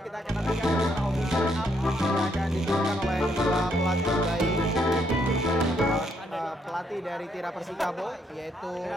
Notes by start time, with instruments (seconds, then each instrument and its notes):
0.29 fingered electric bass A1, high timbale, long guiro
0.45 accordion C4 E4 A4
0.62 fingered electric bass E2, accordion C4 E4 A4, high conga, high timbale, short guiro
0.79 high timbale, short guiro
0.97 fingered electric bass C2, high timbale, long guiro
1.15 high conga
1.31 fingered electric bass E2, accordion C4 E4 A4, high conga, high timbale, short guiro
1.47 high timbale, short guiro
1.65 fingered electric bass C2, high timbale, long guiro
1.83 accordion C4 E4 G4
1.99 fingered electric bass G2, accordion C4 E4 G4, high conga, high timbale, short guiro
2.17 high timbale, short guiro
2.34 fingered electric bass E2, high timbale, long guiro
2.51 high conga
2.68 fingered electric bass G2, accordion C4 E4 G4, high conga, high timbale, short guiro
2.85 high timbale, short guiro
3.02 fingered electric bass D2, clean electric guitar F4, high timbale, long guiro
3.18 accordion D4 F4 A4
3.35 fingered electric bass A1, accordion D4 F4 A4, high conga, high timbale, short guiro
3.53 high timbale, short guiro
3.71 fingered electric bass F2, clean electric guitar A4, high timbale, long guiro
4.05 fingered electric bass A1, accordion D4 F4 A4, high conga, high timbale, short guiro
4.23 high timbale, short guiro
4.40 fingered electric bass A1, clean electric guitar A4, high conga, high timbale, long guiro
4.57 accordion C4 E4 A4, high conga
4.74 fingered electric bass E2, accordion C4 E4 A4, clean electric guitar G4, short guiro
4.92 clean electric guitar A4, high conga, short guiro
5.09 fingered electric bass C2, clean electric guitar B4, low conga, low timbale, long guiro
5.26 clean electric guitar A4, low conga, low timbale
5.43 fingered electric bass E2, accordion C4 E4 A4, low timbale, short guiro
5.60 low conga, low timbale, short guiro
5.77 fingered electric bass A1, accordion C#4 E4 A4, clean electric guitar C#5, low conga, low timbale, long guiro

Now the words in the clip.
kita akan nantikan bagaimana official line up yang akan diturunkan oleh kedua pelatih baik uh, uh, pelatih dari Tira Persikabo yaitu